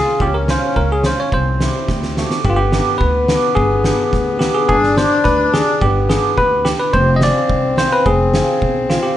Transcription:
Already playing: hammered dulcimer G#3, accordion F4, tine electric piano G#4
0.20 upright bass C#2, accordion C#4, tine electric piano G4, kick
0.34 tine electric piano A#4
0.48 hammered dulcimer G#3 C#4 F4, tine electric piano C5, snare
0.76 upright bass C#2, tine electric piano A#4, kick
0.92 tine electric piano G#4
1.04 hammered dulcimer G#3 C#4 F4, tine electric piano C5, snare
1.20 tine electric piano C#5
1.32 upright bass C2, accordion C4, tine electric piano C5, kick
1.60 hammered dulcimer G3 C4 E4, snare
1.88 upright bass D2, accordion C4, kick, snare
2.03 snare
2.17 hammered dulcimer A3 D4 F#4, snare
2.31 snare
2.45 upright bass G1, accordion B3, tine electric piano G4, kick
2.50 tine electric piano F4
2.56 tine electric piano G4
2.72 hammered dulcimer B3 D4 G4, snare
2.98 upright bass D2, tine electric piano B4, kick
3.28 hammered dulcimer B3 D4 G4, snare
3.55 upright bass G1, tine electric piano G#4, kick
3.84 hammered dulcimer B3 D4 G4, snare
4.13 upright bass D2, kick, snare
4.39 hammered dulcimer B3 D4 G4, tine electric piano G4, snare
4.54 tine electric piano G#4
4.69 upright bass G1, accordion D4, tine electric piano G#4, kick
4.83 snare
4.97 hammered dulcimer B3 D4 G4, tine electric piano C5, snare
5.24 upright bass D2, tine electric piano B4, kick, snare
5.53 hammered dulcimer B3 D4 G4, tine electric piano G#4, snare
5.81 upright bass G1, accordion B3, tine electric piano G4, kick
6.09 hammered dulcimer B3 D4 G4, tine electric piano G#4, snare
6.38 upright bass D2, tine electric piano B4, kick
6.65 hammered dulcimer B3 D4 G4, tine electric piano G4, snare
6.80 tine electric piano B4
6.93 upright bass F1, accordion C4, tine electric piano C5, kick
7.16 tine electric piano D#5
7.21 hammered dulcimer C4 F4 G#4, tine electric piano D5, snare
7.49 upright bass C2, kick
7.77 hammered dulcimer C4 F4 G#4, tine electric piano C5, snare
7.93 tine electric piano B4
8.06 upright bass F1, tine electric piano G#4, kick
8.34 hammered dulcimer C4 F4 G#4, snare
8.62 upright bass B1, kick
8.90 hammered dulcimer C4 F4 G#4, tine electric piano F4, snare
9.03 tine electric piano G4

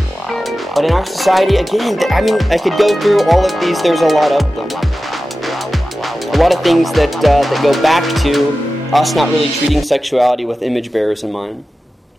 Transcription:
Already playing: wobble bass F1, analog synth pad D#3 G#3 F4 G5, riser
0.28 analog synth lead A#4, cross-stick
0.46 analog synth lead A#4, closed hi-hat
0.58 wobble bass F1, snare
0.76 closed hi-hat
0.89 kick
1.06 wobble bass D#1, cross-stick, closed hi-hat
1.19 analog synth lead C5, snare
1.37 analog synth lead C5, closed hi-hat
1.49 wobble bass G#1, horn section G#3 C4 D#4 G4, kick
1.67 closed hi-hat
1.80 cross-stick, snare
1.97 analog synth lead C5
2.10 kick
2.28 closed hi-hat
2.40 wobble bass F1, analog synth pad D#4, kick, snare
2.58 closed hi-hat
2.71 horn section G#3 C4 D#4 G#4, analog synth lead D#5, cross-stick
2.77 cross-stick
2.81 cross-stick
2.88 cross-stick, closed hi-hat
2.91 cross-stick
2.97 cross-stick
3.01 snare
3.19 closed hi-hat
3.31 wobble bass F1, kick
3.49 wobble bass G#1, cross-stick, closed hi-hat
3.61 snare
3.79 closed hi-hat
3.92 wobble bass F1, analog synth lead D#5
4.09 wobble bass G#1, analog synth lead D#5, closed hi-hat
4.22 snare
4.40 kick, closed hi-hat
4.52 wobble bass A#1
4.70 wobble bass F2, closed hi-hat
4.82 wobble bass C2, analog synth pad C3 A#3 C#4 E4, kick, snare
4.93 snare
5.03 snare
5.13 snare
5.31 closed hi-hat
5.43 wobble bass C2, snare
5.46 snare
5.49 snare
5.52 snare
5.58 snare, closed hi-hat
5.73 kick, snare
5.91 wobble bass A#1, closed hi-hat
6.04 snare
6.22 closed hi-hat
6.34 wobble bass E2, horn section A#3 C#4 E4 G4, kick, snare
6.52 closed hi-hat
6.64 snare
6.95 kick, snare
7.13 closed hi-hat
7.25 wobble bass C2, kick, snare
7.43 snare, closed hi-hat
7.55 horn section A#3 C#4 E4 A#4, snare
7.73 snare, closed hi-hat
7.86 snare
8.04 snare
8.10 closed hi-hat
8.16 wobble bass C2, kick, snare
8.34 snare, closed hi-hat
8.46 reverse cymbal
9.67 wobble bass F1, analog synth pad D#3 G#3 F4 G5, kick, crash, impact

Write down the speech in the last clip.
But in our society, again, I mean, I could go through all of these, there's a lot of them. A lot of things that, uh, that go back to us not really treating sexuality with image bearers in mind.